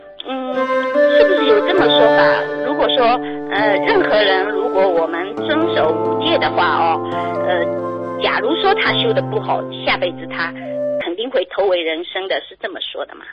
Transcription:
0.47 xiao D5
0.52 horsehead fiddle C4, xiao C5, dizi C5
0.94 horsehead fiddle D4, xiao D5, dizi D5
1.37 xiao A4, dizi A4
1.60 xiao C5, dizi C5
1.75 hammered dulcimer D3, xiao F5
1.80 horsehead fiddle D4, dizi D5, xiao D5
3.58 hammered dulcimer D3, xiao D5
3.83 xiao C5
4.29 xiao A4
4.50 xiao A4
4.96 xiao G4
5.37 hammered dulcimer A2, xiao A4
5.61 hammered dulcimer F3
5.84 hammered dulcimer A3
6.05 hammered dulcimer C4
6.26 hammered dulcimer F4
7.12 hammered dulcimer F3, xiao F5
7.35 xiao D5
7.78 xiao C5
8.00 xiao C5
8.43 xiao A4
8.87 hammered dulcimer C3, xiao C5
10.60 xiao F5
10.66 xiao D5

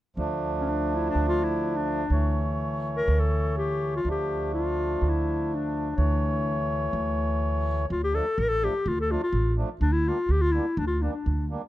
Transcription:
0.16 upright bass D2, accordion F3 A3 D4
0.60 clarinet C#4
0.70 clarinet D4
0.95 clarinet E4
1.09 clarinet D4
1.15 upright bass D2
1.28 clarinet F4
1.43 clarinet E4
1.77 clarinet D4
2.10 upright bass D2, accordion E3 A3 C#5
2.97 clarinet A#4
3.08 upright bass D2
3.20 clarinet A4
3.57 clarinet G4
3.96 clarinet F4
4.05 upright bass D2, accordion F3 A3 D4
4.10 clarinet G4
4.54 clarinet F4
5.01 upright bass D2
5.09 clarinet E4
5.55 clarinet D4
5.96 upright bass D2, accordion E3 A3 C#5
6.93 upright bass D2
7.90 upright bass D2, clarinet F4
8.04 clarinet G4
8.13 accordion F3 A3 D4, clarinet A4
8.38 upright bass A1, clarinet A#4
8.49 clarinet A4
8.62 accordion F3 A3 D4, clarinet G4
8.86 upright bass D2, clarinet F4
9.01 clarinet A4
9.10 accordion F3 A3 D4, clarinet F4
9.23 clarinet F4
9.33 upright bass A1
9.57 accordion F3 A3 D4
9.81 upright bass D2, clarinet D4
9.92 clarinet E4
10.06 accordion G3 A#3 D4, clarinet F4
10.29 upright bass D2, clarinet G4
10.42 clarinet F4
10.51 accordion G3 A#3 D4, clarinet E4
10.77 upright bass D2, clarinet D4
10.87 clarinet F4
11.02 accordion G3 A#3 D4, clarinet D4
11.13 clarinet D4
11.26 upright bass D2
11.50 accordion G3 A#3 D4

